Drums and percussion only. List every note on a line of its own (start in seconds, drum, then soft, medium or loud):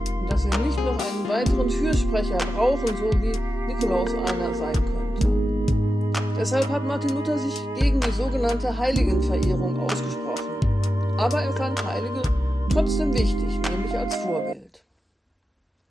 0.06 closed hi-hat medium
0.31 kick medium
0.31 cross-stick medium
0.52 clap loud
0.52 closed hi-hat medium
0.99 open hi-hat medium
1.46 kick loud
1.46 closed hi-hat medium
1.93 kick loud
1.93 closed hi-hat medium
2.40 clap loud
2.40 closed hi-hat medium
2.87 closed hi-hat medium
3.12 kick loud
3.34 closed hi-hat medium
3.81 closed hi-hat medium
4.07 cross-stick medium
4.27 clap loud
4.27 closed hi-hat medium
4.74 kick loud
4.74 closed hi-hat medium
5.21 kick loud
5.21 closed hi-hat medium
5.68 kick medium
5.68 closed hi-hat medium
6.15 clap loud
6.15 closed hi-hat medium
6.62 closed hi-hat medium
7.09 closed hi-hat medium
7.56 closed hi-hat medium
7.81 kick loud
7.81 cross-stick medium
8.02 clap loud
8.02 closed hi-hat medium
8.49 closed hi-hat medium
8.96 kick loud
8.96 closed hi-hat medium
9.43 kick loud
9.43 closed hi-hat medium
9.90 clap loud
9.90 closed hi-hat medium
10.37 closed hi-hat medium
10.62 kick loud
10.84 closed hi-hat medium
11.31 closed hi-hat medium
11.56 cross-stick medium
11.77 clap loud
11.77 closed hi-hat medium
12.24 kick loud
12.24 closed hi-hat medium
12.71 kick loud
12.71 closed hi-hat medium
13.18 kick loud
13.18 closed hi-hat medium
13.64 clap loud
13.64 closed hi-hat medium
14.12 closed hi-hat medium